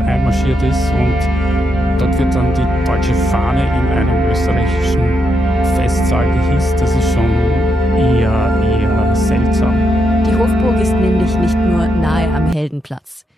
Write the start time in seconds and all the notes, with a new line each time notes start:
Already playing: G1 D2 G3 C4 A4 C5 F5
0.05 G3
1.99 F3
2.63 F3
3.30 G3
3.94 F3
5.26 G3
5.91 F3
6.56 G3
7.88 A3